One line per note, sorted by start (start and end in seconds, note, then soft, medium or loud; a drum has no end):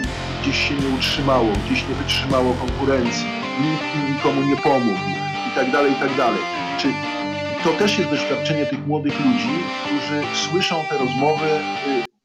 0.03 0.33 F1 medium
0.03 3.04 F2 medium
0.03 3.04 C3 medium
0.03 3.05 F3 medium
0.03 3.05 A3 medium
0.03 3.05 C4 loud
0.03 kick loud
0.03 crash loud
0.40 0.70 F1 medium
0.79 1.09 F1 medium
0.79 snare loud
0.79 open hi-hat medium
1.16 1.47 F1 medium
1.54 1.85 F1 medium
1.54 kick medium
1.54 open hi-hat medium
1.92 2.22 F1 medium
2.29 2.60 F1 medium
2.29 snare loud
2.29 open hi-hat medium
2.67 2.98 F1 medium
2.67 3.04 F2 medium
2.67 3.04 C3 medium
2.67 3.03 F3 loud
2.67 kick medium
3.05 3.61 G2 loud
3.05 3.62 D3 loud
3.05 3.61 G3 loud
3.05 3.42 A#3 medium
3.05 3.45 A#4 loud
3.43 3.79 C4 medium
3.43 3.81 C5 medium
3.63 3.80 G3 medium
3.63 3.81 D4 loud
3.80 4.00 C3 loud
3.80 4.00 G3 loud
3.80 4.16 D4 medium
3.80 4.20 D5 medium
4.00 4.19 G2 medium
4.00 4.20 D3 medium
4.20 4.38 A2 medium
4.20 4.38 E3 loud
4.20 4.55 F4 medium
4.20 4.57 F5 loud
4.40 4.56 G2 medium
4.40 4.58 D3 medium
4.58 6.05 G4 medium
4.58 6.04 G5 loud
4.58 muted distorted electric guitar stroke medium
4.96 5.14 G2 medium
4.96 5.14 D3 medium
5.15 5.32 G2 medium
5.15 5.33 D3 medium
5.33 5.70 G2 medium
5.33 5.70 D3 medium
5.33 5.70 G3 loud
5.72 6.08 D3 loud
5.72 6.08 A3 loud
5.72 6.08 D4 loud
6.08 6.83 F3 medium
6.08 6.84 C4 loud
6.08 6.80 F4 medium
6.08 6.84 F4 loud
6.08 6.60 F5 loud
6.60 6.79 D#5 loud
6.84 7.03 G2 medium
6.84 7.03 D3 medium
6.84 7.55 D4 medium
6.84 7.58 D5 loud
7.03 7.20 D#3 loud
7.03 7.21 A#3 loud
7.21 7.51 G2 medium
7.21 7.52 D3 medium
7.59 7.77 F3 loud
7.59 7.77 C4 loud
7.59 8.68 D4 medium
7.59 8.68 D5 medium
7.79 8.08 G2 medium
7.79 8.09 D3 medium
8.16 8.33 G2 medium
8.16 8.34 D3 medium
8.34 8.64 G2 medium
8.34 8.65 D3 medium
8.73 9.03 G2 medium
8.73 9.03 D3 medium
9.09 9.66 G2 loud
9.09 9.66 D3 loud
9.09 9.66 G3 loud
9.09 9.45 A#3 medium
9.09 9.50 A#4 loud
9.48 9.83 C4 medium
9.48 9.83 C5 medium
9.67 9.85 G3 medium
9.67 9.85 D4 loud
9.85 10.03 C3 loud
9.85 10.04 G3 loud
9.85 10.20 D4 medium
9.85 10.24 D5 medium
10.04 10.23 G2 medium
10.04 10.23 D3 medium
10.23 10.41 A2 loud
10.23 10.41 E3 loud
10.23 12.05 G4 loud
10.23 12.05 G5 loud
10.42 10.60 G2 medium
10.42 10.61 D3 medium
10.61 muted distorted electric guitar stroke medium
10.99 11.17 G2 medium
10.99 11.17 D3 medium
11.18 11.36 G2 medium
11.18 11.37 D3 medium
11.37 11.73 G2 medium
11.37 11.73 D3 medium
11.37 11.74 G3 loud
11.75 12.05 D3 medium
11.75 12.05 A3 loud
11.75 12.05 D4 loud